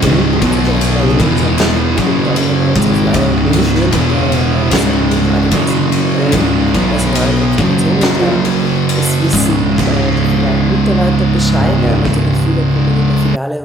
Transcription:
<<
  \new Staff \with { instrumentName = "Distorted electric guitar" } { \clef bass \time 4/4 \key cis \minor \tempo 4 = 73 <cis, gis, cis>8 <b, fis b>4 <e, b, e>4 <fis, cis fis>4 <gis, dis gis>8 | <cis, gis, cis>4 <e, b, e>4 <cis, gis, cis>4 <fis, cis fis>4 | <cis, gis, cis>8 <b, fis b>4 <fis, cis fis>2 <cis, gis, cis>8 | <cis, gis, cis>1 | }
  \new Staff \with { instrumentName = "Distorted electric guitar" } { \clef bass \time 4/4 \key cis \minor <cis, gis, cis>8 <b, fis b>4 <e, b, e>4 <fis, cis fis>4 <gis, dis gis>8 | <cis, gis, cis>4 <e, b, e>4 <cis, gis, cis>4 <fis, cis fis>4 | <cis, gis, cis>8 <b, fis b>4 <fis, cis fis>2 <cis, gis, cis>8 | <cis, gis, cis>1 | }
  \new Staff \with { instrumentName = "Picked electric bass" } { \clef bass \time 4/4 \key cis \minor cis,,8 b,,4 e,,4 fis,,4 gis,,8 | cis,,4 e,,4 cis,,4 fis,,4 | cis,,8 b,,4 fis,,2 cis,,8 | cis,,1 | }
  \new DrumStaff \with { instrumentName = "Drums" } \drummode { \time 4/4 <bd cymr>8 <bd cymr>16 sn16 cymr8 <bd cymr>8 <cymr sn>8 <bd cymr>8 cymr8 <bd cymr>8 | <bd cymr>8 cymr16 sn16 <bd cymr>8 cymr8 <bd cymr sn>8 cymr8 <bd cymr>8 cymr8 | <bd cymr>8 <bd cymr>16 sn16 cymr8 <bd cymr>8 <cymr sn>8 cymr8 cymr8 <bd cymr>8 | <cymc bd>4 r4 toml16 tomfh16 bd8 r4 | }
>>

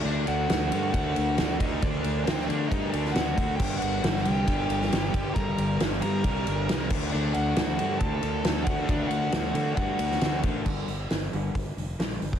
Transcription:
<<
  \new Staff \with { instrumentName = "Lead electric guitar" } { \time 4/4 \key d \phrygian \tempo 4 = 136 <d' d''>8 <fis' fis''>4. <fis' fis''>4. <ees' ees''>8 | <d' d''>4 <c' c''>8 <d' d''>8 <ees' ees''>8 <d' d''>8 <fis' fis''>4 | <g' g''>8 <fis' fis''>4 <g' g''>2~ <g' g''>8 | <bes' bes''>4 r8 <bes' bes''>2 r8 |
<d' d''>8 <fis' fis''>4. <a' a''>4. <fis' fis''>8 | <d' d''>8 <fis' fis''>4. <fis' fis''>4. r8 | \key g \minor r1 | }
  \new Staff \with { instrumentName = "Overdriven electric guitar" } { \clef bass \time 4/4 \key d \phrygian <d a d'>4 <d a d'>8 <d a d'>8 <d a d'>4 <d a d'>8 <d a d'>8 | <d a d'>4 <d a d'>8 <d a d'>8 <d a d'>4 <d a d'>8 <d a d'>8 | <g, d g>4 <g, d g>8 <g, d g>8 <g, d g>4 <g, d g>8 <g, d g>8 | <g, d g>4 <g, d g>8 <g, d g>8 <g, d g>4 <g, d g>8 <d a d'>8 |
<d a d'>4 <d a d'>8 <d a d'>8 <d a d'>4 <d a d'>8 <d a d'>8 | <d a d'>4 <d a d'>8 <d a d'>8 <d a d'>4 <d a d'>8 <d a d'>8 | \key g \minor r1 | }
  \new Staff \with { instrumentName = "Clean electric guitar" } { \clef bass \time 4/4 \key d \phrygian r1 | r1 | r1 | r1 |
r1 | r1 | \key g \minor <g, d g>8 <g, d>8 <g, d>8 <g, d g>8 <g, d>8 <g, d>8 <g, d g>8 <g, d>8 | }
  \new Staff \with { instrumentName = "Fingered electric bass" } { \clef bass \time 4/4 \key d \phrygian d,8 d,8 d,8 g,8 d,8 d,8 d,8 d,8 | d,8 d,8 d,8 d8 g,8 d,8 d,8 d,8 | g,,8 g,,8 g,,8 c,8 g,,8 g,,8 g,,8 g,,8 | g,,8 g,,8 g,,8 g,8 c,8 g,,8 c,8 d,8 |
d,8 d,8 d,8 g,8 d,8 d,8 d,8 d,8 | d,8 d,8 d,8 d8 g,8 d,8 d,8 a,,8 | \key g \minor g,,8 g,,8 g,,8 g,,8 g,,8 f,,8 bes,,8 g,,8 | }
  \new DrumStaff \with { instrumentName = "Drums" } \drummode { \time 4/4 r8 cymr8 <cymr sn>8 cymr8 <bd cymr>8 cymr8 <cymr sn>8 <bd cymr>8 | <bd cymr>8 cymr8 <cymr sn>16 sn16 cymr8 <bd cymr>8 cymr16 sn16 <cymr sn>8 <bd cymr>8 | <cymc bd>8 cymr8 <cymr sn>16 sn16 cymr8 <bd cymr>8 cymr16 sn16 <cymr sn>8 <bd cymr>8 | <bd cymr>8 cymr8 <cymr sn>16 sn16 cymr8 <bd cymr>8 cymr8 <cymr sn>8 <cymc bd>8 |
r8 cymr8 <cymr sn>8 cymr8 <bd cymr>8 cymr8 <cymr sn>8 <bd cymr>8 | <bd cymr>8 cymr8 <cymr sn>8 cymr8 <bd cymr>8 cymr16 sn16 <cymr sn>8 <bd cymr>8 | <cymc bd>8 hho8 <hho sn>8 hho8 <hho bd>8 hho8 <hho sn>8 hho16 bd16 | }
>>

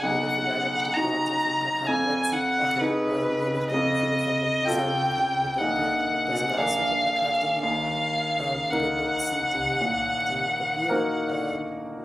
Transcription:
<<
  \new Staff \with { instrumentName = "Violin" } { \time 4/4 \key ees \minor \tempo 4 = 63 fis''4 bes''4 aes''8 ges''8 ces''4 | ees''4 g''4 ges''4 f''4 | f''4 ges''2~ ges''8 r8 | }
  \new Staff \with { instrumentName = "Grand piano" } { \time 4/4 \key ees \minor b,,4 <dis' fis'>4 f,4 <ees' aes'>4 | f,4 <f' a'>4 <bes,, bes ees' bes'>4 <bes,, bes d' bes'>4 | ees,4 <bes ees' bes'>4 bes,4 <bes ees' ges' bes'>4 | }
>>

